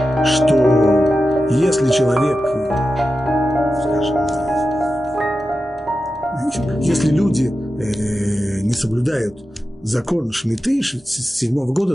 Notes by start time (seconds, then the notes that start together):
Already playing: C2 D#5 G5
0.17 D#4 G5
0.41 D4 D#5
0.64 D#4 G4
0.87 D#5
1.11 D#4 G5
1.36 D#5
1.62 G4
1.90 D#5
2.17 D6
2.44 D#5
2.70 C2 G#5
2.99 F5
3.26 D#4 G#5
3.55 D4 F5
3.85 D#4 G#4
4.16 F5
4.48 D#4 G#5
4.81 F5
5.14 G#4 G#5 D#6
5.20 A#6
5.49 F5
5.87 A#5
6.23 F5
6.55 C2
6.60 G2
6.66 G3
6.72 A3
6.79 C4
6.84 D#4